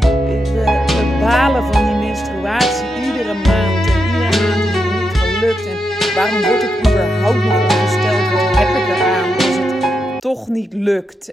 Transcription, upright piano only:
<<
  \new Staff \with { instrumentName = "Upright piano" } { \time 4/4 \key cis \minor \tempo 4 = 71 <gis' e''>8. <b' gis''>8. <dis'' b''>8 <b' gis''>4 <b' fis''>4 | <a' e''>2. r8 <a' fis''>8 | <fis' dis''>8. <a' fis''>16 <bis' gis''>8. <cis'' a''>16 <bis' gis''>8 <a' fis''>4 <bis' gis''>8 | }
  \new Staff \with { instrumentName = "Upright piano" } { \time 4/4 \key cis \minor cis4 <e b cis'>2. | fis4 <a e' fis'>2. | gis4 <dis' fis'>2. | }
>>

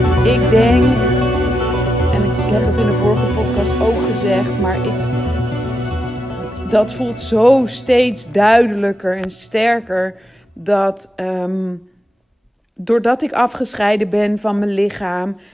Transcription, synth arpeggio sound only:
\new Staff \with { instrumentName = "Synth arpeggio sound" } { \clef bass \time 4/4 \key b \minor \tempo 4 = 115 e,16 b,16 b,16 b,16 b,16 e,16 b,16 b,16 b,16 b,16 e,16 b,16 b,16 b,16 b,16 e,16 | b,16 b,16 b,16 b,16 e,16 b,16 b,16 b,16 b,16 e,16 b,16 d,16 d,16 d,16 fis16 b,16 | b,16 b,16 b,16 e,16 b,16 b,16 b,16 b,16 e,16 b,16 b,16 b,16 b,16 e,16 b,16 b,16 | b,16 b,16 e,16 b,16 b,16 b,16 b,16 e,16 b,16 b,16 b,16 b,16 e,16 b,16 b,16 b,16 |
b,16 e,16 b,16 b,16 b,16 b,16 e,16 b,16 b,16 b,16 b,16 e,16 b,16 b,16 b,16 b,16 | e,16 b,16 b,16 b,16 b,16 e,16 b,16 b,16 b,16 b,16 fis,16 b,16 d,16 b,16 d,16 b,16 | }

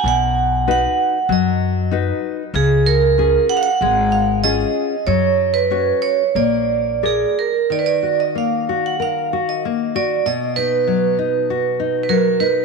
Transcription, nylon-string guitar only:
\new Staff \with { instrumentName = "Nylon-string guitar" } { \time 4/4 \key ais \phrygian \tempo 4 = 95 b,4 <dis' fis' b'>4 fis4 <dis' fis' b'>4 | cis4 <cis' eis' gis'>4 gis4 <cis' eis' gis'>4 | fis4 <cis' fis' cis''>4 ais4 <gis' ais' d''>4 | \key ees \minor ees8 ges'8 bes8 ges'8 bes'8 ges'8 bes8 ges'8 |
b,8 dis'8 fis8 dis'8 fis'8 dis'8 fis8 dis'8 | }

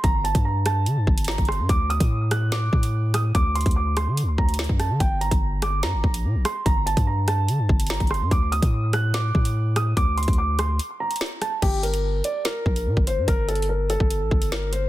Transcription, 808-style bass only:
\new Staff \with { instrumentName = "808-style bass" } { \clef bass \time 4/4 \key g \minor \tempo 4 = 145 g,,8. g,4~ g,16 d16 g,16 g,,8. g,,8 g,16 | d,8. a,4.~ a,16 a,4. | d,8. d,4 d16. d,16. d,8. fis,8 d16 | g,,8. g,,4~ g,,16 g,16 g,,16 bes,,8 bes,16 bes,,16 r8 |
g,,8. g,4~ g,16 d16 g,16 g,,8. g,,8 g,16 | d,8. a,4.~ a,16 a,4. | d,8. d,4~ d,16 r2 | g,,4. r4 bes,,8 bes,16 g,,8 g,16 |
g,,4.~ g,,16 g,,8 a,,16 g,,4. | }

